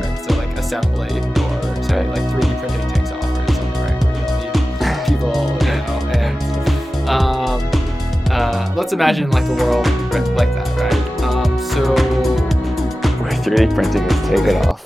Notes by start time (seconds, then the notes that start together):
Already playing: B3 E4 G#4 E5
0.03 E1, open hi-hat
0.16 closed hi-hat
0.30 E1, kick, snare, closed hi-hat
0.56 E1, open hi-hat
0.70 closed hi-hat
0.83 B1 D#4 F#4 D#5, kick, closed hi-hat
0.96 closed hi-hat
1.09 B1, open hi-hat
1.23 closed hi-hat
1.36 B1, kick, snare, closed hi-hat
1.49 snare, closed hi-hat
1.62 B1, open hi-hat
1.76 B1, closed hi-hat
1.89 B1, kick, closed hi-hat
2.16 B1, open hi-hat
2.29 closed hi-hat
2.42 B1, kick, snare, closed hi-hat
2.69 B1, open hi-hat
2.82 closed hi-hat
2.95 B1, kick, closed hi-hat
3.09 closed hi-hat
3.22 B1, open hi-hat
3.35 closed hi-hat
3.48 B1, kick, snare, closed hi-hat
3.62 snare, closed hi-hat
3.75 B1, open hi-hat
3.88 B1, kick, closed hi-hat
4.01 B1, kick, closed hi-hat
4.15 snare, closed hi-hat
4.28 B1, open hi-hat
4.41 closed hi-hat
4.55 B1, kick, snare, closed hi-hat
4.81 B1, open hi-hat
4.94 closed hi-hat
5.08 C#2 C#4 E4 G#4, kick, closed hi-hat
5.21 closed hi-hat
5.34 C#2, open hi-hat
5.48 closed hi-hat
5.61 C#2, kick, snare, closed hi-hat
5.74 snare, closed hi-hat
5.87 C#2, open hi-hat
6.01 C#2, closed hi-hat
6.14 C#2, kick, closed hi-hat
6.40 C#2, open hi-hat
6.54 closed hi-hat
6.67 C#2, kick, snare, closed hi-hat
6.94 C#2, open hi-hat
7.07 closed hi-hat
7.20 E1 B3 G#4 E5, kick, closed hi-hat
7.33 closed hi-hat
7.47 E1, open hi-hat
7.60 closed hi-hat
7.73 E1, kick, snare, closed hi-hat
7.87 snare, closed hi-hat
8.00 E1, open hi-hat
8.13 E1, kick, closed hi-hat
8.26 F#1 C#4 F#4 A#4 F#5, kick, closed hi-hat
8.40 snare, closed hi-hat
8.53 F#2, open hi-hat
8.66 closed hi-hat
8.93 high tom
9.06 mid tom
9.19 mid tom
9.31 B1 D#3 F#3 B3 D#4 F#4, kick, closed hi-hat, crash, cabasa
9.46 closed hi-hat, cabasa
9.59 B1, clap, open hi-hat, cabasa
9.71 F#4, closed hi-hat, cabasa
9.86 B1, kick, snare, clap, closed hi-hat, cabasa
9.99 snare, closed hi-hat, cabasa
10.11 B1 A#4, open hi-hat, high tom, cabasa
10.25 B1, closed hi-hat, cabasa
10.37 B1 B4, kick, closed hi-hat, cabasa
10.52 cabasa
10.65 B1, open hi-hat, cabasa
10.77 B4, closed hi-hat, cabasa
10.90 B1 G#4, kick, snare, clap, closed hi-hat, cabasa
11.05 cabasa
11.18 B1, open hi-hat, high tom, cabasa
11.30 F#4, closed hi-hat, cabasa
11.44 B1 F#4, kick, closed hi-hat, cabasa
11.58 closed hi-hat, cabasa
11.71 B1, clap, open hi-hat, cabasa
11.83 G#4, closed hi-hat, high tom, cabasa
11.96 B1 F#4, kick, snare, clap, closed hi-hat, cabasa
12.11 snare, closed hi-hat, cabasa
12.24 B1, open hi-hat, high tom, cabasa
12.36 B1 E4, kick, closed hi-hat, cabasa
12.49 B1 D#4, kick, closed hi-hat, cabasa
12.64 snare, cabasa
12.78 B1, open hi-hat, high tom, cabasa
12.91 closed hi-hat, cabasa
13.04 B1, kick, snare, clap, closed hi-hat, cabasa
13.17 cabasa
13.31 B1, open hi-hat, cabasa
13.44 closed hi-hat, cabasa
13.56 G#1 G#3 D#4 G#4, kick, closed hi-hat, cabasa
13.71 closed hi-hat, cabasa
13.84 G#1, clap, open hi-hat, cabasa
13.96 F#4, closed hi-hat, cabasa
14.10 G#1, kick, snare, clap, closed hi-hat, cabasa
14.24 snare, closed hi-hat, cabasa
14.36 G#1 A#4, open hi-hat, high tom, cabasa
14.50 G#1, closed hi-hat, cabasa
14.62 G#1 B4, kick, closed hi-hat, cabasa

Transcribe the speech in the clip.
right? So like assembly or sorry, Right. like 3D printing takes off or something, right? Where you don't need people, you know, and Yeah. um, uh, let's imagine like a world right, like that, right? Um, so Where 3D printing has taken off.